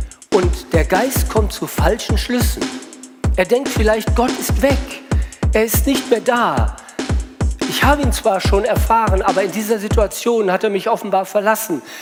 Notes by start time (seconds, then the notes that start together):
0.01 closed hi-hat
0.11 closed hi-hat
0.22 closed hi-hat
0.32 snare, closed hi-hat
0.43 kick, closed hi-hat
0.53 closed hi-hat
0.74 kick, open hi-hat
0.84 closed hi-hat
0.95 snare, closed hi-hat
1.05 closed hi-hat
1.16 kick, closed hi-hat
1.26 closed hi-hat
1.36 kick, closed hi-hat
1.57 closed hi-hat
1.68 closed hi-hat
1.78 kick, closed hi-hat
1.89 closed hi-hat
1.99 closed hi-hat
2.09 kick, closed hi-hat
2.20 closed hi-hat
2.41 kick, closed hi-hat
2.51 closed hi-hat
2.62 snare, closed hi-hat
2.72 closed hi-hat
2.82 closed hi-hat
2.93 closed hi-hat
3.03 closed hi-hat
3.24 kick, closed hi-hat
3.34 closed hi-hat
3.45 closed hi-hat
3.55 closed hi-hat
3.66 snare, closed hi-hat
3.76 kick, closed hi-hat
3.86 closed hi-hat
3.93 closed hi-hat
4.00 closed hi-hat
4.07 kick, open hi-hat
4.18 closed hi-hat
4.28 snare, closed hi-hat
4.39 closed hi-hat
4.49 kick, closed hi-hat
4.60 closed hi-hat
4.70 kick, snare, closed hi-hat
4.91 closed hi-hat
5.11 kick, closed hi-hat
5.22 closed hi-hat
5.32 closed hi-hat
5.43 kick, closed hi-hat
5.53 closed hi-hat
5.74 kick, closed hi-hat
5.84 closed hi-hat
5.95 snare, closed hi-hat
6.05 closed hi-hat
6.16 closed hi-hat
6.26 closed hi-hat
6.37 closed hi-hat
6.57 kick, closed hi-hat
6.68 closed hi-hat
6.78 closed hi-hat
6.89 closed hi-hat
6.99 snare, closed hi-hat
7.09 kick, closed hi-hat
7.20 closed hi-hat
7.41 kick, open hi-hat
7.51 closed hi-hat
7.62 snare, closed hi-hat
7.72 closed hi-hat
7.82 kick, closed hi-hat
7.93 closed hi-hat
8.03 kick, closed hi-hat
8.24 closed hi-hat
8.34 closed hi-hat
8.45 kick, closed hi-hat
8.55 closed hi-hat
8.66 closed hi-hat
8.76 kick, closed hi-hat
8.87 closed hi-hat
9.07 kick, closed hi-hat
9.18 closed hi-hat
9.28 snare, closed hi-hat
9.39 closed hi-hat
9.49 closed hi-hat
9.59 closed hi-hat
9.70 closed hi-hat
9.91 kick, closed hi-hat
10.01 closed hi-hat
10.11 closed hi-hat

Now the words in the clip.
und der Geist kommt zu falschen Schlüssen. Er denkt vielleicht, Gott ist weg, er ist nicht mehr da. Ich habe ihn zwar schon erfahren, aber in dieser Situation hat er mich offenbar verlassen.